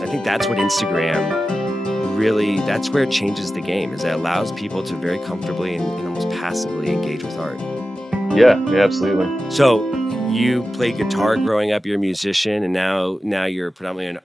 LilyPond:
<<
  \new Staff \with { instrumentName = "Pedal steel guitar" } { \time 4/4 \key c \major \tempo 4 = 167 r4 <g' d''>8 <d'' b''>8 <g' d''>8 <g' e''>8 <g' d''>8 <f' d''>8 | <g' e''>2.~ <g' e''>8 r8 | r1 | r1 |
r1 | r2 r8 g8 d'8 c'8 | d'8 c'8 d'8 e'8 e'4. c'8 | a4 r4. g8 d'8 c'8 | }
  \new Staff \with { instrumentName = "Steel-string acoustic guitar" } { \time 4/4 \key c \major <g d' g' b'>8 <d' g' b'>8 <g d' g' b'>8 <d' g' b'>8 <g d' g' b'>8 <d' g' b'>8 <g d' g' b'>8 <d' g' b'>8 | <c e g c' e' c''>8 <g c' e' c''>8 <c e g c' e' c''>8 <g c' e' c''>8 <g c' e' c''>8 <g c' e' c''>8 <c e g c' e' c''>8 <g c' e' c''>8 | <c e g c' e' c''>8 <g c' e' c''>8 <c e g c' e' c''>8 <g c' e' c''>8 <g c' e' c''>8 <g c' e' c''>8 <c e g c' e' c''>8 <g c' e' c''>8 | <c e g c' e' c''>8 <g c' e' c''>8 <c e g c' e' c''>8 <g c' e' c''>8 <g c' e' c''>8 <g c' e' c''>8 <c e g c' e' c''>8 <g c' e' c''>8 |
<f a c' f' c''>8 <c' f' c''>8 <f a c' f' c''>8 <c' f' c''>8 <a c' f' c''>8 <c' f' c''>8 <f a c' f' c''>8 <c' f' c''>8 | <c e g c' e' c''>8 <g c' e' c''>8 <c e g c' e' c''>8 <g c' e' c''>8 <g c' e' c''>8 <g c' e' c''>8 <c e g c' e' c''>8 <g c' e' c''>8 | <c e g c' e' c''>8 <g c' e' c''>8 <g c' e' c''>8 <g c' e' c''>8 <c e g c' e' c''>8 <g c' e' c''>8 <g c' e' c''>8 <g c' e' c''>8 | <c e g c' e' c''>8 <g c' e' c''>8 <g c' e' c''>8 <g c' e' c''>8 <c e g c' e' c''>8 <g c' e' c''>8 <g c' e' c''>8 <g c' e' c''>8 | }
>>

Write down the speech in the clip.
And I think that's what Instagram really, that's where it changes the game, is that allows people to very comfortably and, and almost passively engage with art. Yeah, yeah, absolutely. So you played guitar growing up, you're a musician, and now now you're predominantly an